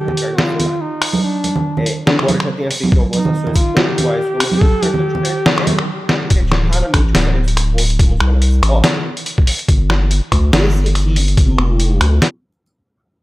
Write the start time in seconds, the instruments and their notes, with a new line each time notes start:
Already playing: duduk G4
0.08 low conga
0.17 closed hi-hat
0.38 duduk F4, snare
0.60 closed hi-hat, low conga
0.81 duduk D#4
1.02 finger snap, open hi-hat
1.13 high conga
1.23 duduk D4
1.44 closed hi-hat, high conga
1.56 low conga
1.77 low conga
1.86 closed hi-hat
2.07 snare
2.19 finger snap
2.28 closed hi-hat, high conga, low conga
2.40 finger snap
2.71 open hi-hat
2.83 high conga
2.92 kick
3.13 duduk D#4, closed hi-hat, high conga
3.25 low conga
3.47 low conga
3.56 duduk F4, kick, closed hi-hat
3.77 duduk G4, snare
3.98 closed hi-hat, low conga
4.40 finger snap, open hi-hat
4.52 high conga
4.61 duduk A4, kick
4.82 duduk G4, closed hi-hat, high conga
4.94 low conga
5.15 low conga
5.25 closed hi-hat
5.46 snare
5.58 finger snap
5.67 closed hi-hat, high conga, low conga
5.79 finger snap
6.09 snare
6.30 sub bass D1, kick, closed hi-hat
6.52 finger snap, snare
6.73 closed hi-hat
6.94 sub bass A1, finger snap, kick, closed hi-hat
7.15 sub bass D1, snare, closed hi-hat
7.48 closed hi-hat
7.57 finger snap, closed hi-hat
7.78 open hi-hat
7.90 closed hi-hat
7.99 kick, closed hi-hat
8.20 sub bass C2, finger snap
8.42 closed hi-hat
8.63 sub bass A1, finger snap, closed hi-hat
8.84 snare, closed hi-hat
9.17 closed hi-hat
9.26 closed hi-hat
9.38 kick
9.47 open hi-hat
9.59 closed hi-hat
9.68 sub bass G1, kick, closed hi-hat
9.90 finger snap, snare
10.11 closed hi-hat
10.32 sub bass D2, finger snap, kick, closed hi-hat
10.53 sub bass G1, snare, closed hi-hat
10.86 closed hi-hat
10.95 finger snap, closed hi-hat
11.16 open hi-hat
11.28 closed hi-hat
11.37 kick, closed hi-hat
11.58 sub bass F1, finger snap
11.80 closed hi-hat
12.01 sub bass D2, finger snap, closed hi-hat
12.22 snare, closed hi-hat